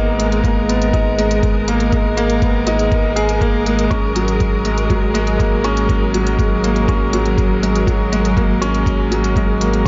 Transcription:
0.00 3.89 G#1 medium
0.00 0.19 G#3 medium
0.00 9.88 G#3 medium
0.00 0.44 A#3 loud
0.00 0.69 B3 medium
0.00 0.93 D#4 medium
0.00 9.88 A#4 medium
0.19 0.42 G#3 medium
0.19 closed hi-hat medium
0.32 closed hi-hat soft
0.44 0.68 A#3 medium
0.44 kick medium
0.44 closed hi-hat soft
0.69 0.92 B3 medium
0.69 closed hi-hat medium
0.82 closed hi-hat soft
0.93 1.17 D#4 medium
0.93 kick medium
0.93 closed hi-hat soft
1.18 1.42 G#3 medium
1.18 closed hi-hat medium
1.31 closed hi-hat soft
1.43 kick medium
1.43 closed hi-hat soft
1.68 1.92 A#3 medium
1.68 closed hi-hat medium
1.80 closed hi-hat soft
1.92 2.16 G#3 medium
1.92 kick loud
1.92 closed hi-hat soft
2.17 2.31 A#3 medium
2.17 closed hi-hat medium
2.30 closed hi-hat soft
2.42 2.66 B3 medium
2.42 kick loud
2.42 closed hi-hat soft
2.67 2.91 D#4 medium
2.67 closed hi-hat medium
2.79 closed hi-hat soft
2.92 kick loud
2.92 closed hi-hat soft
3.16 3.31 G#4 medium
3.16 closed hi-hat medium
3.29 closed hi-hat soft
3.41 3.65 A#3 medium
3.41 kick medium
3.41 closed hi-hat soft
3.66 3.90 G#3 medium
3.66 closed hi-hat medium
3.79 closed hi-hat soft
3.90 9.88 G#1 medium
3.90 9.88 F#3 medium
3.90 4.14 C#4 medium
3.90 kick medium
3.90 closed hi-hat soft
4.16 4.39 F#3 medium
4.16 closed hi-hat medium
4.28 closed hi-hat soft
4.40 kick medium
4.40 closed hi-hat soft
4.65 4.89 G#3 medium
4.65 closed hi-hat medium
4.78 closed hi-hat soft
4.90 5.13 F#3 medium
4.90 kick medium
4.90 closed hi-hat soft
5.14 5.29 G#3 loud
5.14 closed hi-hat medium
5.27 closed hi-hat soft
5.39 5.63 A#3 medium
5.39 kick medium
5.39 closed hi-hat soft
5.64 5.88 C#4 medium
5.64 closed hi-hat medium
5.77 closed hi-hat soft
5.89 kick medium
5.89 closed hi-hat soft
6.14 6.38 F#3 medium
6.14 closed hi-hat medium
6.27 closed hi-hat soft
6.39 6.63 G#3 medium
6.39 kick medium
6.39 closed hi-hat soft
6.64 6.87 A#3 medium
6.64 closed hi-hat medium
6.76 closed hi-hat soft
6.88 7.12 C#4 medium
6.88 kick loud
6.88 closed hi-hat soft
7.13 7.37 F#3 medium
7.13 closed hi-hat medium
7.25 closed hi-hat soft
7.38 kick loud
7.38 closed hi-hat soft
7.62 7.86 G#3 medium
7.62 closed hi-hat medium
7.75 closed hi-hat soft
7.87 8.11 F#3 medium
7.87 kick medium
7.87 closed hi-hat soft
8.12 8.26 G#3 medium
8.12 closed hi-hat medium
8.25 closed hi-hat soft
8.37 8.61 A#3 medium
8.37 kick medium
8.37 closed hi-hat soft
8.62 8.85 C#4 medium
8.62 closed hi-hat medium
8.74 closed hi-hat soft
8.86 kick medium
8.86 closed hi-hat soft
9.11 9.35 F#3 medium
9.11 closed hi-hat medium
9.24 closed hi-hat soft
9.36 9.60 G#3 medium
9.36 kick medium
9.36 closed hi-hat soft
9.61 9.85 A#3 medium
9.61 closed hi-hat medium
9.73 closed hi-hat soft

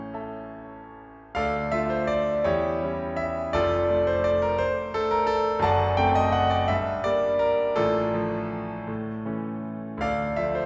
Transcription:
0.00 1.31 A1 medium
0.00 1.31 A2 medium
0.00 0.12 C#4 loud
0.14 1.31 A4 soft
0.14 1.32 E5 soft
0.14 1.32 A5 medium
1.35 1.71 D2 medium
1.35 1.70 A4 medium
1.35 1.70 D5 medium
1.35 1.71 F5 loud
1.72 2.41 A3 medium
1.72 2.41 D4 medium
1.72 2.41 F4 medium
1.72 1.90 E5 loud
1.90 2.08 C5 medium
2.07 2.44 D5 loud
2.44 2.80 E2 medium
2.44 2.81 E4 medium
2.44 3.14 G4 medium
2.44 3.18 C#5 loud
2.82 3.50 G3 soft
2.82 3.50 C#4 medium
2.82 3.51 E4 medium
3.17 3.53 E5 loud
3.53 3.88 F1 medium
3.53 3.88 F2 medium
3.53 4.04 F4 medium
3.53 4.03 A4 loud
3.53 4.07 D5 loud
3.90 4.91 A3 medium
3.90 4.91 D4 medium
4.07 4.25 C5 medium
4.24 4.42 D5 loud
4.42 4.60 A#4 loud
4.58 4.94 C5 loud
4.94 5.60 A3 medium
4.94 5.60 D4 medium
4.94 5.12 A4 loud
5.11 5.29 A#4 loud
5.27 5.62 A4 loud
5.59 5.97 F#1 medium
5.59 5.95 F#2 medium
5.59 5.98 A5 loud
5.64 5.96 D5 loud
5.64 5.96 F#5 loud
5.97 6.65 A3 medium
5.97 6.65 C4 medium
5.97 6.65 D4 medium
5.97 6.15 G5 loud
6.15 6.33 D#5 loud
6.32 6.51 F#5 loud
6.50 6.69 D5 loud
6.68 7.04 G2 medium
6.68 7.04 E5 loud
7.04 7.73 G3 medium
7.04 7.73 A#3 medium
7.04 7.74 D4 medium
7.04 7.40 D5 loud
7.39 7.76 A#4 loud
7.75 8.12 A1 medium
7.75 8.12 A2 medium
7.75 8.13 D4 medium
7.75 9.60 F4 medium
7.75 9.64 A4 loud
8.14 8.84 F3 medium
8.14 8.84 A3 medium
8.14 8.85 D4 medium
8.88 9.25 A2 medium
9.25 9.97 E3 soft
9.25 9.97 A3 soft
9.25 9.97 C#4 medium
9.97 10.35 D2 medium
9.97 10.38 F5 loud
10.02 10.36 A4 medium
10.02 10.36 D5 medium
10.36 10.65 F3 medium
10.36 10.65 A3 soft
10.36 10.65 D4 medium
10.36 10.56 E5 loud
10.55 10.65 C5 medium

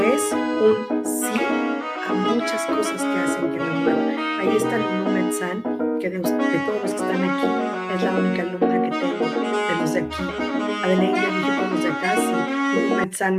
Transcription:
0.02 0.32 D#4 medium
0.02 0.31 G#4 loud
0.31 0.52 B3 medium
0.31 0.52 D#4 medium
0.31 0.52 G#4 medium
0.31 0.91 G#4 medium
0.31 0.91 B4 medium
0.90 0.96 B3 medium
0.90 0.96 D#4 medium
0.90 0.96 G#4 medium
1.05 1.21 B3 medium
1.05 1.21 D#4 medium
1.05 1.21 G#4 medium
1.21 1.35 G#3 medium
1.21 1.35 B3 loud
1.36 1.77 A#3 medium
1.36 1.77 C#4 loud
1.49 1.70 B3 medium
1.49 1.71 D#4 medium
1.49 1.71 G#4 medium
1.80 1.95 B3 medium
1.80 1.94 D#4 loud
1.95 2.09 D#4 medium
1.95 2.10 F#4 medium
2.09 2.14 B3 medium
2.09 2.15 D#4 medium
2.09 2.24 D#4 medium
2.09 2.24 G#4 loud
2.09 2.15 G#4 medium
2.23 2.39 B3 medium
2.23 2.39 D#4 medium
2.23 2.32 E4 medium
2.23 2.39 G#4 medium
2.23 2.32 G#4 loud
2.40 2.67 C#4 medium
2.40 2.67 E4 loud
2.68 2.84 G#3 medium
2.68 2.89 C#4 medium
2.68 2.84 D#4 medium
2.68 2.89 E4 medium
2.68 2.89 G#4 medium
2.84 2.90 C#4 medium
2.84 2.91 E4 loud
2.98 3.40 G#3 medium
2.98 3.40 C#4 loud
3.27 3.33 C#4 medium
3.27 3.33 E4 medium
3.27 3.33 G#4 medium
3.42 3.57 C#4 medium
3.42 3.57 E4 medium
3.42 3.57 G#4 medium
3.58 3.72 A#3 medium
3.58 3.71 C#4 loud
3.73 4.14 A#3 medium
3.73 4.14 C#4 medium
3.86 4.07 A#3 medium
3.86 4.08 D#4 medium
3.86 4.08 G4 medium
4.17 4.45 A#3 medium
4.17 4.45 D#4 loud
4.46 4.51 A#3 medium
4.46 4.51 D#4 medium
4.46 4.61 D#4 medium
4.46 4.52 G4 medium
4.46 4.60 G4 medium
4.61 4.76 A#3 medium
4.61 4.76 B3 medium
4.61 4.76 D#4 soft
4.61 4.75 D#4 medium
4.61 4.76 G4 medium
4.76 5.04 B3 medium
4.76 5.03 D#4 loud
5.06 5.26 B3 medium
5.06 5.26 D#4 medium
5.06 5.61 D#4 medium
5.06 5.61 G#4 medium
5.06 5.27 G#4 medium
5.65 5.70 B3 medium
5.65 5.70 D#4 medium
5.65 5.70 G#4 medium
5.79 5.94 B3 medium
5.79 5.95 D#4 medium
5.79 5.95 A#4 medium
6.24 6.45 B3 medium
6.24 6.45 D#4 medium
6.24 6.45 G#4 loud
6.39 6.68 C#4 loud
6.69 6.83 B3 medium
6.83 6.98 G#3 medium
6.83 6.88 B3 medium
6.83 6.89 D#4 medium
6.83 6.89 G#4 medium
6.98 7.13 F#3 medium
6.98 7.13 B3 medium
6.98 7.13 D#4 medium
6.98 7.14 G#4 medium
7.13 7.56 C#4 loud
7.42 7.63 A#3 medium
7.42 7.64 C#4 medium
7.42 7.64 F#4 medium
7.58 7.72 G#3 medium
7.72 8.59 F#3 loud
8.02 8.07 A#3 medium
8.02 8.07 C#4 medium
8.02 8.07 F#4 medium
8.17 8.32 A#3 medium
8.17 8.32 C#4 medium
8.17 8.33 F#4 medium
8.61 8.82 A#3 medium
8.61 8.82 C#4 medium
8.61 8.83 F#4 loud
8.91 9.01 D#4 loud
9.01 9.10 C#4 medium
9.11 9.20 G#3 medium
9.20 9.26 A#3 medium
9.20 9.26 C#4 medium
9.20 9.30 D#4 medium
9.20 9.26 F#4 medium
9.31 9.50 A#3 medium
9.31 9.41 C#4 medium
9.36 9.50 C#4 medium
9.36 9.51 F#4 medium
9.41 9.50 G#3 medium
9.52 9.80 G#3 loud
9.79 10.00 B3 medium
9.79 10.01 D#4 medium
9.79 10.01 G#4 medium
10.09 10.19 D#4 medium
10.18 10.28 C#4 medium
10.29 10.39 G#3 medium
10.38 10.44 B3 medium
10.38 10.48 D#4 medium
10.38 10.44 D#4 medium
10.38 10.44 G#4 medium
10.48 10.58 C#4 medium
10.54 10.69 B3 medium
10.54 10.70 D#4 medium
10.54 10.70 G#4 medium
10.58 10.66 G#3 medium
10.68 10.97 G#3 loud
10.98 11.19 B3 medium
10.98 11.19 D#4 medium
10.98 11.19 F#4 medium
11.13 11.27 F#4 loud
11.27 11.42 D#4 loud
11.42 11.57 C#4 loud
11.57 11.62 B3 medium
11.57 11.63 D#4 medium
11.57 11.72 F#4 medium
11.57 11.63 G#4 medium
11.71 11.87 B3 medium
11.71 11.86 D#4 medium
11.71 11.87 D#4 medium
11.71 11.87 G#4 medium
11.87 12.02 C#4 medium
12.02 12.17 F#4 loud
12.16 12.37 A#3 medium
12.16 12.38 C#4 medium
12.16 12.31 D#4 medium
12.16 12.38 F#4 medium
12.32 12.45 C#4 medium
12.46 13.04 C#4 loud
12.76 12.81 A#3 medium
12.76 12.81 C#4 medium
12.76 12.81 F4 medium
12.90 13.04 A#3 medium
12.90 13.04 C#4 medium
12.90 13.04 F#4 medium

